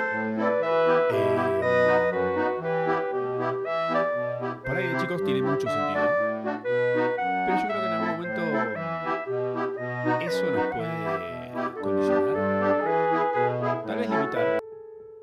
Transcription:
Already playing: A4 C5
0.10 A2
0.37 C4 E4 A4 B4 D5
0.59 E3 E5
0.64 B4
0.86 B3 E4 G4
1.08 B2 E4 G4
1.35 B3 E4 G4
1.59 B2 D#5
1.63 B4
1.86 B3 D#4 F#4
2.09 F#2 F#4 B4
2.36 B3 D#4 F#4
2.58 E3 G4
2.64 B4
2.86 B3 E4 G4
3.11 B2 G4
3.38 B3 E4 G4
3.63 E3 E5
3.90 B3 E4 G4
3.95 D5
4.13 B2
4.41 B3 E4 G4
4.64 C3 C5
4.92 C4 E4 G4
5.16 G2 G4
5.43 C4 E4 G4
5.65 D3 E5
5.95 A3 D4 F#4 D5
6.16 A2
6.44 A3 D4 F#4
6.65 B2 B4
6.94 B3 D#4 F#4
7.18 F#2 F#5
7.47 B3 D#4 F#4
7.69 A2 E5
7.99 C4 E4 A4
8.24 A2 C5
8.52 C4 E4 A4
8.76 E3 E5
9.04 B3 E4 G4
9.26 B2 G4
9.55 B3 E4 G4
9.77 B2 D#5
10.05 B3 D#4 F#4
10.27 F#2 B4
10.55 B3 D#4 F#4
10.72 F#5
10.78 E3 E5
11.05 B3 E4 G4
11.27 B2
11.55 B3 E4 G4
11.73 F#4 A4
11.78 G2 D4
11.83 G4
12.07 B3 D4 G4
12.30 G2 D4
12.35 A4
12.60 B3 D4 G4
12.82 E3 G#4
12.86 B4
13.12 B3 E4 G#4
13.33 B2 G#4 B4
13.60 B3 E4 G#4
13.82 A2
14.10 C#4 E4 F#4 A4
14.35 A2 E4 B4

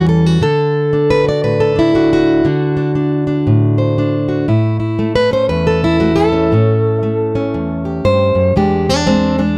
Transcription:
Already playing: E2 E3 G3 C#4
0.09 A4
0.26 F#4
0.42 D3 A4
0.93 D4
1.10 B4
1.24 F#4
1.29 D5
1.43 A2 B4
1.60 A4
1.76 D4 E4
1.95 D4 F#4
2.13 F#4
2.45 D3 D4
2.77 D4
2.95 D4
3.27 D4
3.47 A2
3.78 C5
3.98 D4
4.29 F#4
4.48 A2 E4
4.80 E4
4.99 A3
5.15 B4
5.31 C#4 C5
5.49 E2 B4
5.67 A4
5.84 E4
6.00 A3 F#4
6.16 A4
6.32 C#4
6.52 A2 C#4
7.03 A3
7.35 C#4
7.54 E2
7.85 G4
8.05 G2 C5
8.35 F#2
8.56 E2 G#3 D4 G4
8.89 D4
9.06 G#3 C4
9.38 G#3 D4

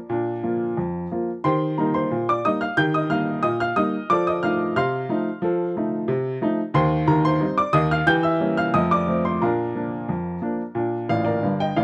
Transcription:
Already playing: D5 A#5 D6
0.09 A#2 D4
0.43 F3 A#3 F4
0.77 F2
1.12 F3 A#3 F4
1.44 D#3 G4 C5 G5 C6
1.78 G3 A#3 D#4 A#4 A#5
1.94 C5 C6
2.11 A#2
2.29 D5 D6
2.45 G3 A#3 D#4 D#5 D#6
2.61 F5 F6
2.77 D#3 G4 G5 G6
2.94 D#5 D#6
3.10 G3 A#3 D#4 F5 F6
3.43 A#2 D#5 D#6
3.60 F5 F6
3.76 G3 A#3 D#4 D#5 D#6
4.10 F3 A4 D5 D6
4.27 D#5 D#6
4.43 F3 A3 D#4 F5 F6
4.76 C3 F5 C6 F6
5.09 F3 A3 D#4
5.42 F3 A4
5.76 F3 A3 D#4
6.08 C3
6.41 F3 A3 D#4
6.74 D#2 D#3 C5 G5 C6
7.07 D#2 D#3 A#4 A#5
7.25 C5 C6
7.41 G3 C4 D#4
7.58 D5 D6
7.73 D#2 D#3 D#5 D#6
7.91 F5 F6
8.06 E3 G4 G5 G6
8.23 E5 E6
8.40 G3 A#3 C#4
8.57 F5 F6
8.74 F2 A3 D#5 D#6
8.91 D5 D6
9.08 F3 A3 C4
9.25 C5 C6
9.42 A#2 D4 A#4 F5 A#5
9.75 F3 A#3 D4
10.09 F2
10.42 F3 A#3 D4
10.75 A#2 D4
11.09 A1 A2 D5 F5
11.25 A#4 D5
11.43 G1 G2
11.60 D#5 G5
11.77 A1 A2 D5 F5

